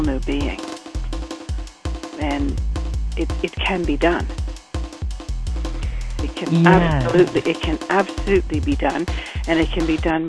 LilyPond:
<<
  \new Staff \with { instrumentName = "808-style bass" } { \clef bass \time 4/4 \key e \phrygian \tempo 4 = 166 e,,4 a,,8 r4 e,,8 a,,8 r8 | r4 a,,8 r4 g,,8 a,,8 a,,8~ | a,,4 a,,8 r4 e,,8 a,,8 r8 | r4 a,,8 r4 e,,8 a,,8 e,,8~ |
e,,4 a,,8 r4 e,,8 a,,8 r8 | r4 a,,8 r4 e,,8 r8 d,8 | r4 a,,8 r4 e,,8 a,,8 r8 | }
  \new DrumStaff \with { instrumentName = "Drums" } \drummode { \time 4/4 <bd cymr>8 cymr16 cymr16 <cymr sn>16 sn16 <cymr sn>32 <cymr sn>32 <cymr sn>32 <cymr sn>32 cymr16 sn16 <cymr sn>8 <cymr sn>16 sn16 <cymr sn>16 sn16 | <bd cymr>16 sn16 cymr8 <cymr sn>16 sn16 <cymr sn>16 sn16 <bd cymr>16 <cymr sn>16 sn16 <bd cymr>16 <bd cymr>8 <cymr sn>16 sn16 | <bd cymr>8 cymr16 cymr16 <cymr sn>16 sn16 cymr16 bd16 cymr16 sn16 <cymr sn>8 <cymr sn>16 sn16 <bd cymr>16 sn16 | <bd cymr>16 sn16 cymr8 <cymr sn>16 sn16 <cymr sn>16 bd16 cymr16 sn16 cymr8 cymr16 sn16 <cymr sn>16 sn16 |
<bd cymr>8 cymr16 cymr16 <cymr sn>16 sn16 <cymr sn>16 <cymr sn>16 <cymr sn>16 <cymr sn>16 <cymr sn>16 sn16 <bd cymr>16 <cymr sn>16 <cymr sn>16 <cymr sn>16 | <cymr sn>16 <cymr sn>16 <cymr sn>16 <cymr sn>16 <cymr sn>16 sn16 <cymr sn>16 <cymr sn>16 <cymr sn>16 <cymr sn>16 <cymr sn>16 <cymr sn>16 <bd cymr>8 cymr16 <bd cymr>16 | <hh bd cymr>8 <hh cymr sn>16 cymr16 <hh cymr sn>16 sn16 <hh cymr>16 <hh bd>16 <hho cymr>16 sn16 <hh cymr sn>8 <hh cymr sn>16 sn16 <hh bd cymr>8 | }
>>